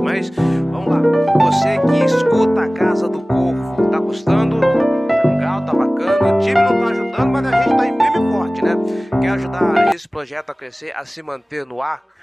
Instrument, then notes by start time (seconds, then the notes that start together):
grand piano
Already playing: F3 G3 A3 B3
0.37 C2 E3
0.86 E3 A#3 C4 D4
1.04 A#4
1.13 D5
1.27 G5
1.35 G1
1.40 A5
1.52 G5
1.62 E5
1.76 C#5
1.83 E3 A#3 C4 D4
1.89 D5
2.01 C5
2.11 B4
2.26 A#4
2.32 F2 A3
2.38 A4
2.80 G3 A3 D#4 F4
3.29 C2
3.78 G3 A3 D#4 F4
4.27 C2 E3
4.62 C5
4.74 A#3 C4 D4 E4
4.80 D5
5.09 E5
5.24 G1
5.72 A#3 C4 D4 E4
6.07 D5
6.21 G2 G3
6.25 E5
6.56 F5
6.70 G3 A#3 F4
7.18 C2
7.53 F5
7.66 A#3 C4 D4 E4
7.71 G5
8.00 A5
8.15 F2 A3
8.62 G3 A3 D#4 F4
9.12 C2
9.61 G3 A3 D#4 F4
9.76 F5
9.87 G5